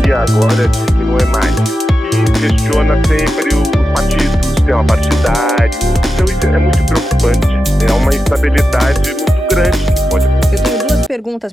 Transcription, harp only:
0.00 1.20 D5 loud
0.00 0.10 F5 medium
0.04 0.42 E5 loud
0.42 1.20 E5 medium
1.20 2.92 E5 medium
1.89 2.26 C#5 loud
2.26 3.04 C#5 medium
3.04 3.80 C#5 loud
3.74 4.11 D5 loud
4.11 4.88 D5 medium
4.89 6.74 D5 loud
5.58 5.95 C5 loud
5.96 6.73 C5 medium
6.74 8.72 C5 medium
7.43 7.80 D5 loud
7.80 8.58 D5 medium
8.58 9.33 D5 loud
9.27 9.65 D#5 loud
9.65 10.42 D#5 loud
10.43 11.06 D#5 loud

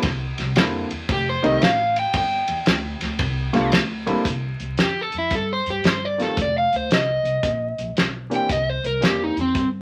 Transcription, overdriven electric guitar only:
1.12 1.28 G4 medium
1.29 1.45 C5 medium
1.47 1.62 D#5 medium
1.63 1.97 F5 medium
1.99 2.15 G5 medium
2.17 3.70 G5 medium
4.83 5.01 G4 medium
5.01 5.16 A4 medium
5.18 5.33 E4 medium
5.35 5.51 A4 medium
5.53 5.68 C5 medium
5.70 5.86 G4 medium
5.88 6.05 C5 medium
6.05 6.21 D5 medium
6.22 6.38 A4 medium
6.42 6.57 D5 medium
6.58 6.74 F5 medium
6.76 6.92 C5 medium
6.93 7.95 D#5 medium
8.35 8.51 G5 medium
8.52 8.68 D#5 medium
8.69 8.85 C5 medium
8.86 9.03 A#4 medium
9.06 9.21 G4 medium
9.24 9.39 D#4 medium
9.41 9.67 C4 medium

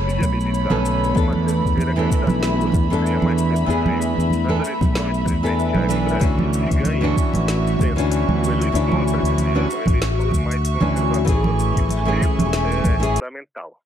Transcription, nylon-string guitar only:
0.70 1.12 D3 medium
0.70 1.13 B3 medium
0.70 1.13 C#4 medium
0.70 1.13 A4 medium
1.15 1.92 E3 medium
1.15 1.93 B3 medium
1.15 1.93 D4 medium
1.15 1.94 A4 medium
1.96 2.87 E3 medium
1.96 2.88 B3 medium
1.96 2.88 D4 medium
1.96 2.89 A4 medium
2.90 3.65 E3 medium
2.90 3.65 B3 medium
2.90 3.66 D4 medium
2.90 3.66 A4 medium
3.66 4.44 E3 medium
3.66 4.45 B3 medium
3.66 4.45 D4 medium
3.66 4.46 G#4 medium
4.48 4.61 E3 medium
4.48 4.61 B3 medium
4.48 4.61 D4 medium
4.48 4.61 A4 medium
5.43 5.86 E3 medium
5.43 5.86 B3 medium
5.43 5.86 D4 medium
5.43 5.87 A4 medium
5.89 6.18 E3 medium
5.89 6.18 B3 medium
5.89 6.18 D4 medium
5.89 6.18 B4 medium
6.20 6.97 E3 medium
6.20 6.98 C#4 medium
6.20 6.98 D4 medium
6.20 6.99 F#4 medium
7.01 7.92 E3 medium
7.01 7.93 C#4 medium
7.01 7.93 D4 medium
7.01 7.94 F#4 medium
7.96 8.70 E3 medium
7.96 8.71 C#4 medium
7.96 8.71 D4 medium
7.96 8.72 F#4 medium
8.72 9.50 E3 medium
8.72 9.51 C#4 medium
8.72 9.51 D4 medium
8.72 9.52 E4 medium
9.55 9.67 E3 medium
9.55 9.67 C#4 medium
9.55 9.67 D4 medium
9.55 9.67 F#4 medium
10.80 11.23 E3 medium
10.80 11.23 C#4 medium
10.80 11.24 D4 medium
10.80 11.24 F#4 medium
11.25 12.03 E3 medium
11.25 12.03 A3 medium
11.25 12.04 C#4 medium
11.25 12.04 G#4 medium
12.05 12.97 E3 medium
12.05 12.98 A3 medium
12.05 12.98 C#4 medium
12.05 12.99 G#4 medium
13.00 13.20 E3 medium
13.00 13.20 A3 medium
13.00 13.20 C#4 medium
13.00 13.20 G#4 medium

